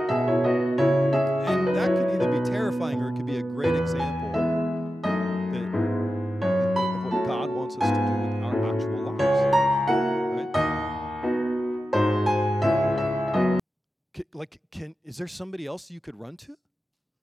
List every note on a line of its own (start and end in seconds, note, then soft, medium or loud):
0.09 0.43 B2 medium
0.09 0.26 G#4 medium
0.09 0.27 E5 medium
0.28 0.44 E4 medium
0.28 0.45 C#5 medium
0.44 0.78 B3 medium
0.44 0.77 F#4 medium
0.44 0.65 D#5 medium
0.78 1.12 C#3 medium
0.78 1.11 E4 medium
0.78 1.10 C#5 medium
1.13 1.47 C#4 medium
1.13 1.46 G#4 medium
1.13 1.48 E5 medium
1.47 1.82 F#2 medium
1.47 1.65 F#4 medium
1.47 1.65 D#5 medium
1.67 1.83 D#4 medium
1.67 1.84 B4 medium
1.83 2.19 F#3 soft
1.83 2.18 E4 medium
1.83 2.19 C#5 medium
2.20 2.55 B2 medium
2.20 2.89 D#4 soft
2.20 2.92 B4 medium
2.57 2.92 B3 soft
2.92 3.27 B2 soft
3.28 3.63 B3 soft
3.64 4.32 E2 medium
3.64 3.96 B4 medium
3.99 4.34 G#5 medium
4.34 4.85 E3 soft
4.34 4.85 G#3 soft
4.34 4.85 B3 soft
4.34 4.76 E5 medium
5.04 5.72 F#2 medium
5.04 5.70 A3 soft
5.04 5.70 D#4 soft
5.04 5.87 D#5 medium
5.73 6.40 G#2 medium
5.73 6.38 G#3 soft
5.73 6.38 B3 soft
5.73 6.39 E4 soft
6.42 7.09 F#2 medium
6.42 6.76 C#5 medium
6.76 7.11 B5 medium
7.11 7.61 A3 soft
7.11 7.62 C#4 soft
7.11 7.62 F#4 medium
7.11 7.77 A5 medium
7.81 8.48 G#2 medium
7.81 8.46 B3 soft
7.81 8.46 F4 soft
7.81 8.63 G#5 loud
8.51 9.17 A2 medium
8.51 9.15 A3 soft
8.51 9.15 C#4 soft
8.51 9.16 F#4 soft
9.19 9.85 C#2 medium
9.19 9.53 C#5 loud
9.53 9.73 A#5 loud
9.87 10.37 A#3 medium
9.87 10.37 E4 medium
9.87 10.37 F#4 medium
9.87 10.51 F#5 loud
10.54 11.21 D#2 medium
10.54 11.92 D#5 loud
11.23 11.72 B3 medium
11.23 11.73 D#4 medium
11.23 11.73 F#4 medium
11.93 12.61 G#2 medium
11.93 12.59 G#3 medium
11.93 12.59 D#4 medium
11.93 12.60 F#4 medium
11.93 12.27 C5 loud
12.26 12.62 G#5 loud
12.62 13.33 C#2 medium
12.62 13.31 G#3 soft
12.62 13.31 C#4 soft
12.62 13.31 E4 soft
12.62 12.94 E5 medium
12.98 13.26 E5 medium
13.28 13.35 E5 medium
13.34 13.60 F#2 medium
13.34 13.60 F#3 soft
13.34 13.60 B3 soft
13.34 13.60 F#4 soft
13.34 13.60 D#5 medium